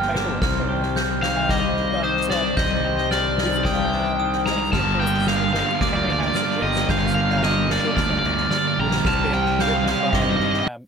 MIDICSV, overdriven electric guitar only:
0, 0, Header, 1, 2, 480
1, 0, Start_track
1, 0, Key_signature, -2, "minor"
1, 0, Tempo, 539568
1, 372, Time_signature, 4, 2, 24, 8
1, 9499, End_track
2, 0, Start_track
2, 0, Title_t, "Overdriven electric guitar"
2, 0, Program_c, 0, 29
2, 0, Note_on_c, 0, 79, 65
2, 97, Note_off_c, 0, 79, 0
2, 1091, Note_on_c, 0, 77, 70
2, 1336, Note_on_c, 0, 75, 71
2, 1338, Note_off_c, 0, 77, 0
2, 1808, Note_off_c, 0, 75, 0
2, 1811, Note_on_c, 0, 72, 66
2, 2047, Note_off_c, 0, 72, 0
2, 2050, Note_on_c, 0, 74, 68
2, 2287, Note_off_c, 0, 74, 0
2, 2290, Note_on_c, 0, 75, 75
2, 2769, Note_off_c, 0, 75, 0
2, 2773, Note_on_c, 0, 74, 72
2, 3245, Note_on_c, 0, 79, 74
2, 3266, Note_off_c, 0, 74, 0
2, 3932, Note_off_c, 0, 79, 0
2, 3969, Note_on_c, 0, 82, 82
2, 4200, Note_off_c, 0, 82, 0
2, 4204, Note_on_c, 0, 81, 80
2, 4430, Note_off_c, 0, 81, 0
2, 4447, Note_on_c, 0, 79, 77
2, 4694, Note_off_c, 0, 79, 0
2, 4698, Note_on_c, 0, 77, 71
2, 4768, Note_off_c, 0, 77, 0
2, 4771, Note_on_c, 0, 77, 59
2, 4834, Note_off_c, 0, 77, 0
2, 4837, Note_on_c, 0, 77, 72
2, 4908, Note_off_c, 0, 77, 0
2, 4917, Note_on_c, 0, 77, 65
2, 4972, Note_off_c, 0, 77, 0
2, 4976, Note_on_c, 0, 77, 69
2, 5035, Note_off_c, 0, 77, 0
2, 5039, Note_on_c, 0, 77, 60
2, 5109, Note_off_c, 0, 77, 0
2, 5121, Note_on_c, 0, 77, 63
2, 5172, Note_off_c, 0, 77, 0
2, 5175, Note_on_c, 0, 74, 71
2, 5235, Note_off_c, 0, 74, 0
2, 5238, Note_on_c, 0, 74, 55
2, 5301, Note_off_c, 0, 74, 0
2, 5304, Note_on_c, 0, 74, 71
2, 5373, Note_off_c, 0, 74, 0
2, 5377, Note_on_c, 0, 74, 62
2, 5444, Note_off_c, 0, 74, 0
2, 5448, Note_on_c, 0, 74, 70
2, 5512, Note_off_c, 0, 74, 0
2, 5516, Note_on_c, 0, 74, 52
2, 5578, Note_off_c, 0, 74, 0
2, 5582, Note_on_c, 0, 74, 56
2, 5650, Note_off_c, 0, 74, 0
2, 5664, Note_on_c, 0, 74, 74
2, 5894, Note_off_c, 0, 74, 0
2, 5898, Note_on_c, 0, 75, 68
2, 6142, Note_off_c, 0, 75, 0
2, 6147, Note_on_c, 0, 77, 81
2, 6213, Note_off_c, 0, 77, 0
2, 6216, Note_on_c, 0, 77, 62
2, 6280, Note_off_c, 0, 77, 0
2, 6283, Note_on_c, 0, 77, 67
2, 6352, Note_off_c, 0, 77, 0
2, 6355, Note_on_c, 0, 77, 60
2, 6412, Note_off_c, 0, 77, 0
2, 6415, Note_on_c, 0, 77, 69
2, 6485, Note_off_c, 0, 77, 0
2, 6505, Note_on_c, 0, 77, 59
2, 6561, Note_off_c, 0, 77, 0
2, 6565, Note_on_c, 0, 77, 62
2, 6618, Note_off_c, 0, 77, 0
2, 6621, Note_on_c, 0, 75, 74
2, 6860, Note_off_c, 0, 75, 0
2, 6864, Note_on_c, 0, 74, 75
2, 6934, Note_off_c, 0, 74, 0
2, 6937, Note_on_c, 0, 74, 55
2, 7002, Note_off_c, 0, 74, 0
2, 7005, Note_on_c, 0, 74, 65
2, 7075, Note_off_c, 0, 74, 0
2, 7079, Note_on_c, 0, 74, 58
2, 7142, Note_off_c, 0, 74, 0
2, 7145, Note_on_c, 0, 74, 68
2, 7208, Note_off_c, 0, 74, 0
2, 7212, Note_on_c, 0, 74, 58
2, 7280, Note_off_c, 0, 74, 0
2, 7283, Note_on_c, 0, 74, 76
2, 7352, Note_off_c, 0, 74, 0
2, 7356, Note_on_c, 0, 74, 61
2, 7416, Note_off_c, 0, 74, 0
2, 7420, Note_on_c, 0, 74, 67
2, 7490, Note_off_c, 0, 74, 0
2, 7495, Note_on_c, 0, 74, 63
2, 7565, Note_off_c, 0, 74, 0
2, 7568, Note_on_c, 0, 74, 73
2, 7629, Note_off_c, 0, 74, 0
2, 7633, Note_on_c, 0, 74, 61
2, 7703, Note_off_c, 0, 74, 0
2, 7715, Note_on_c, 0, 74, 67
2, 7769, Note_off_c, 0, 74, 0
2, 7773, Note_on_c, 0, 74, 55
2, 7832, Note_off_c, 0, 74, 0
2, 7835, Note_on_c, 0, 82, 78
2, 8069, Note_off_c, 0, 82, 0
2, 8073, Note_on_c, 0, 81, 81
2, 8305, Note_off_c, 0, 81, 0
2, 8308, Note_on_c, 0, 79, 80
2, 8523, Note_off_c, 0, 79, 0
2, 8552, Note_on_c, 0, 77, 69
2, 8616, Note_off_c, 0, 77, 0
2, 8619, Note_on_c, 0, 77, 53
2, 8687, Note_off_c, 0, 77, 0
2, 8691, Note_on_c, 0, 77, 63
2, 8760, Note_off_c, 0, 77, 0
2, 8765, Note_on_c, 0, 77, 53
2, 8818, Note_off_c, 0, 77, 0
2, 8822, Note_on_c, 0, 77, 67
2, 8891, Note_off_c, 0, 77, 0
2, 8899, Note_on_c, 0, 77, 54
2, 8962, Note_off_c, 0, 77, 0
2, 8965, Note_on_c, 0, 77, 54
2, 9023, Note_off_c, 0, 77, 0
2, 9027, Note_on_c, 0, 75, 67
2, 9089, Note_off_c, 0, 75, 0
2, 9093, Note_on_c, 0, 75, 54
2, 9159, Note_off_c, 0, 75, 0
2, 9165, Note_on_c, 0, 75, 66
2, 9217, Note_off_c, 0, 75, 0
2, 9221, Note_on_c, 0, 75, 59
2, 9288, Note_off_c, 0, 75, 0
2, 9294, Note_on_c, 0, 75, 67
2, 9350, Note_off_c, 0, 75, 0
2, 9353, Note_on_c, 0, 75, 59
2, 9416, Note_off_c, 0, 75, 0
2, 9419, Note_on_c, 0, 75, 65
2, 9486, Note_off_c, 0, 75, 0
2, 9499, End_track
0, 0, End_of_file